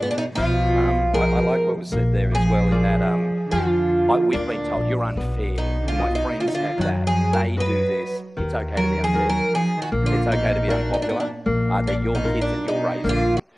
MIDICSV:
0, 0, Header, 1, 5, 480
1, 0, Start_track
1, 0, Tempo, 775194
1, 1195, Time_signature, 4, 2, 24, 8
1, 1195, Tempo, 808625
1, 4555, Tempo, 779221
1, 8133, End_track
2, 0, Start_track
2, 0, Title_t, "Nylon-string guitar"
2, 0, Program_c, 0, 24
2, 0, Note_on_c, 0, 59, 54
2, 0, Note_on_c, 0, 65, 54
2, 0, Note_on_c, 0, 68, 57
2, 135, Note_off_c, 0, 59, 0
2, 136, Note_off_c, 0, 65, 0
2, 137, Note_off_c, 0, 68, 0
2, 231, Note_on_c, 0, 53, 78
2, 692, Note_off_c, 0, 53, 0
2, 703, Note_on_c, 0, 59, 56
2, 703, Note_on_c, 0, 65, 56
2, 705, Note_on_c, 0, 68, 64
2, 1095, Note_off_c, 0, 65, 0
2, 1096, Note_off_c, 0, 59, 0
2, 1097, Note_off_c, 0, 68, 0
2, 1187, Note_on_c, 0, 58, 73
2, 1654, Note_off_c, 0, 58, 0
2, 1658, Note_on_c, 0, 65, 51
2, 1661, Note_on_c, 0, 70, 46
2, 1664, Note_on_c, 0, 74, 60
2, 2043, Note_off_c, 0, 65, 0
2, 2044, Note_off_c, 0, 70, 0
2, 2047, Note_off_c, 0, 74, 0
2, 2140, Note_on_c, 0, 53, 66
2, 2610, Note_off_c, 0, 53, 0
2, 2624, Note_on_c, 0, 65, 45
2, 2624, Note_on_c, 0, 70, 45
2, 2627, Note_on_c, 0, 74, 58
2, 3017, Note_off_c, 0, 70, 0
2, 3018, Note_off_c, 0, 65, 0
2, 3019, Note_off_c, 0, 74, 0
2, 3120, Note_on_c, 0, 59, 61
2, 3590, Note_off_c, 0, 59, 0
2, 3601, Note_on_c, 0, 66, 49
2, 3606, Note_on_c, 0, 71, 40
2, 3608, Note_on_c, 0, 75, 60
2, 3985, Note_off_c, 0, 66, 0
2, 3987, Note_off_c, 0, 71, 0
2, 3989, Note_off_c, 0, 75, 0
2, 4074, Note_on_c, 0, 54, 66
2, 4535, Note_off_c, 0, 54, 0
2, 4542, Note_on_c, 0, 66, 54
2, 4546, Note_on_c, 0, 71, 50
2, 4548, Note_on_c, 0, 75, 67
2, 4935, Note_off_c, 0, 66, 0
2, 4936, Note_off_c, 0, 75, 0
2, 4937, Note_off_c, 0, 71, 0
2, 5034, Note_on_c, 0, 51, 64
2, 5499, Note_off_c, 0, 51, 0
2, 5507, Note_on_c, 0, 63, 50
2, 5513, Note_on_c, 0, 66, 50
2, 5517, Note_on_c, 0, 70, 58
2, 5889, Note_off_c, 0, 63, 0
2, 5892, Note_off_c, 0, 66, 0
2, 5894, Note_off_c, 0, 70, 0
2, 5989, Note_on_c, 0, 58, 75
2, 6447, Note_off_c, 0, 58, 0
2, 6456, Note_on_c, 0, 63, 59
2, 6459, Note_on_c, 0, 66, 56
2, 6463, Note_on_c, 0, 70, 69
2, 6840, Note_off_c, 0, 63, 0
2, 6843, Note_off_c, 0, 66, 0
2, 6844, Note_off_c, 0, 70, 0
2, 6938, Note_on_c, 0, 58, 74
2, 7409, Note_off_c, 0, 58, 0
2, 7418, Note_on_c, 0, 63, 51
2, 7422, Note_on_c, 0, 65, 44
2, 7423, Note_on_c, 0, 70, 62
2, 7810, Note_off_c, 0, 63, 0
2, 7813, Note_off_c, 0, 65, 0
2, 7813, Note_off_c, 0, 70, 0
2, 7913, Note_on_c, 0, 58, 78
2, 8133, Note_off_c, 0, 58, 0
2, 8133, End_track
3, 0, Start_track
3, 0, Title_t, "Twelve-string acoustic guitar"
3, 0, Program_c, 1, 25
3, 14, Note_on_c, 1, 59, 83
3, 63, Note_off_c, 1, 59, 0
3, 65, Note_on_c, 1, 62, 83
3, 107, Note_off_c, 1, 62, 0
3, 109, Note_on_c, 1, 63, 87
3, 142, Note_off_c, 1, 63, 0
3, 219, Note_on_c, 1, 65, 110
3, 706, Note_off_c, 1, 65, 0
3, 709, Note_on_c, 1, 70, 100
3, 1048, Note_off_c, 1, 70, 0
3, 1443, Note_on_c, 1, 68, 92
3, 2136, Note_on_c, 1, 65, 91
3, 2172, Note_off_c, 1, 68, 0
3, 2616, Note_off_c, 1, 65, 0
3, 2619, Note_on_c, 1, 62, 63
3, 2967, Note_off_c, 1, 62, 0
3, 3360, Note_on_c, 1, 63, 71
3, 3527, Note_off_c, 1, 63, 0
3, 3538, Note_on_c, 1, 65, 81
3, 3697, Note_off_c, 1, 65, 0
3, 3700, Note_on_c, 1, 63, 83
3, 3848, Note_off_c, 1, 63, 0
3, 3851, Note_on_c, 1, 65, 74
3, 3890, Note_off_c, 1, 65, 0
3, 3894, Note_on_c, 1, 63, 68
3, 3931, Note_off_c, 1, 63, 0
3, 3935, Note_on_c, 1, 65, 82
3, 4090, Note_off_c, 1, 65, 0
3, 4093, Note_on_c, 1, 66, 86
3, 4134, Note_off_c, 1, 66, 0
3, 4245, Note_on_c, 1, 68, 97
3, 4398, Note_off_c, 1, 68, 0
3, 4401, Note_on_c, 1, 70, 90
3, 4443, Note_off_c, 1, 70, 0
3, 4563, Note_on_c, 1, 71, 97
3, 4898, Note_off_c, 1, 71, 0
3, 5282, Note_on_c, 1, 70, 95
3, 5443, Note_off_c, 1, 70, 0
3, 5447, Note_on_c, 1, 68, 98
3, 5603, Note_off_c, 1, 68, 0
3, 5605, Note_on_c, 1, 70, 97
3, 5759, Note_off_c, 1, 70, 0
3, 5762, Note_on_c, 1, 68, 101
3, 5919, Note_off_c, 1, 68, 0
3, 5928, Note_on_c, 1, 66, 86
3, 5968, Note_off_c, 1, 66, 0
3, 6078, Note_on_c, 1, 65, 91
3, 6234, Note_off_c, 1, 65, 0
3, 6236, Note_on_c, 1, 63, 89
3, 6471, Note_off_c, 1, 63, 0
3, 6473, Note_on_c, 1, 62, 77
3, 6600, Note_off_c, 1, 62, 0
3, 6617, Note_on_c, 1, 63, 71
3, 6663, Note_off_c, 1, 63, 0
3, 6669, Note_on_c, 1, 62, 68
3, 6710, Note_off_c, 1, 62, 0
3, 6713, Note_on_c, 1, 59, 59
3, 6765, Note_off_c, 1, 59, 0
3, 6779, Note_on_c, 1, 62, 65
3, 6826, Note_off_c, 1, 62, 0
3, 7193, Note_on_c, 1, 62, 69
3, 7235, Note_off_c, 1, 62, 0
3, 7362, Note_on_c, 1, 63, 79
3, 7519, Note_off_c, 1, 63, 0
3, 7526, Note_on_c, 1, 62, 78
3, 7682, Note_off_c, 1, 62, 0
3, 7690, Note_on_c, 1, 63, 81
3, 7930, Note_off_c, 1, 63, 0
3, 7944, Note_on_c, 1, 65, 106
3, 8094, Note_off_c, 1, 65, 0
3, 8113, Note_on_c, 1, 66, 91
3, 8133, Note_off_c, 1, 66, 0
3, 8133, End_track
4, 0, Start_track
4, 0, Title_t, "Cello"
4, 0, Program_c, 2, 42
4, 6, Note_on_c, 2, 44, 66
4, 56, Note_off_c, 2, 44, 0
4, 59, Note_on_c, 2, 46, 64
4, 98, Note_off_c, 2, 46, 0
4, 102, Note_on_c, 2, 47, 72
4, 158, Note_off_c, 2, 47, 0
4, 210, Note_on_c, 2, 47, 96
4, 671, Note_off_c, 2, 47, 0
4, 693, Note_on_c, 2, 53, 83
4, 1040, Note_off_c, 2, 53, 0
4, 1422, Note_on_c, 2, 53, 100
4, 2117, Note_off_c, 2, 53, 0
4, 2126, Note_on_c, 2, 50, 77
4, 2594, Note_off_c, 2, 50, 0
4, 2611, Note_on_c, 2, 46, 50
4, 2964, Note_off_c, 2, 46, 0
4, 3353, Note_on_c, 2, 47, 60
4, 3507, Note_off_c, 2, 47, 0
4, 3517, Note_on_c, 2, 50, 65
4, 3670, Note_off_c, 2, 50, 0
4, 3677, Note_on_c, 2, 47, 64
4, 3829, Note_off_c, 2, 47, 0
4, 3837, Note_on_c, 2, 50, 70
4, 3879, Note_off_c, 2, 50, 0
4, 3882, Note_on_c, 2, 47, 57
4, 3916, Note_off_c, 2, 47, 0
4, 3920, Note_on_c, 2, 50, 67
4, 4063, Note_off_c, 2, 50, 0
4, 4066, Note_on_c, 2, 51, 86
4, 4140, Note_off_c, 2, 51, 0
4, 4223, Note_on_c, 2, 53, 80
4, 4376, Note_off_c, 2, 53, 0
4, 4389, Note_on_c, 2, 54, 77
4, 4461, Note_off_c, 2, 54, 0
4, 4541, Note_on_c, 2, 54, 78
4, 4887, Note_off_c, 2, 54, 0
4, 5268, Note_on_c, 2, 54, 100
4, 5420, Note_off_c, 2, 54, 0
4, 5437, Note_on_c, 2, 53, 84
4, 5584, Note_off_c, 2, 53, 0
4, 5586, Note_on_c, 2, 54, 90
4, 5737, Note_off_c, 2, 54, 0
4, 5742, Note_on_c, 2, 53, 86
4, 5893, Note_off_c, 2, 53, 0
4, 5899, Note_on_c, 2, 51, 67
4, 5972, Note_off_c, 2, 51, 0
4, 6058, Note_on_c, 2, 50, 81
4, 6208, Note_off_c, 2, 50, 0
4, 6228, Note_on_c, 2, 47, 69
4, 6446, Note_off_c, 2, 47, 0
4, 6463, Note_on_c, 2, 46, 66
4, 6578, Note_off_c, 2, 46, 0
4, 6581, Note_on_c, 2, 47, 64
4, 6641, Note_off_c, 2, 47, 0
4, 6650, Note_on_c, 2, 46, 57
4, 6694, Note_off_c, 2, 46, 0
4, 6697, Note_on_c, 2, 44, 54
4, 6746, Note_off_c, 2, 44, 0
4, 6750, Note_on_c, 2, 46, 59
4, 6807, Note_off_c, 2, 46, 0
4, 7189, Note_on_c, 2, 46, 67
4, 7260, Note_off_c, 2, 46, 0
4, 7345, Note_on_c, 2, 47, 71
4, 7495, Note_off_c, 2, 47, 0
4, 7507, Note_on_c, 2, 46, 62
4, 7657, Note_off_c, 2, 46, 0
4, 7682, Note_on_c, 2, 47, 81
4, 7902, Note_off_c, 2, 47, 0
4, 7920, Note_on_c, 2, 50, 83
4, 8067, Note_off_c, 2, 50, 0
4, 8091, Note_on_c, 2, 51, 81
4, 8133, Note_off_c, 2, 51, 0
4, 8133, End_track
5, 0, Start_track
5, 0, Title_t, "Upright bass"
5, 0, Program_c, 3, 32
5, 235, Note_on_c, 3, 35, 105
5, 860, Note_off_c, 3, 35, 0
5, 1192, Note_on_c, 3, 34, 107
5, 1811, Note_off_c, 3, 34, 0
5, 2142, Note_on_c, 3, 41, 81
5, 2456, Note_off_c, 3, 41, 0
5, 2627, Note_on_c, 3, 38, 75
5, 2849, Note_off_c, 3, 38, 0
5, 2870, Note_on_c, 3, 34, 78
5, 3092, Note_off_c, 3, 34, 0
5, 3112, Note_on_c, 3, 35, 90
5, 3740, Note_off_c, 3, 35, 0
5, 4079, Note_on_c, 3, 42, 88
5, 4696, Note_off_c, 3, 42, 0
5, 5044, Note_on_c, 3, 39, 97
5, 5659, Note_off_c, 3, 39, 0
5, 5991, Note_on_c, 3, 34, 99
5, 6608, Note_off_c, 3, 34, 0
5, 6941, Note_on_c, 3, 34, 101
5, 7573, Note_off_c, 3, 34, 0
5, 7912, Note_on_c, 3, 34, 92
5, 8133, Note_off_c, 3, 34, 0
5, 8133, End_track
0, 0, End_of_file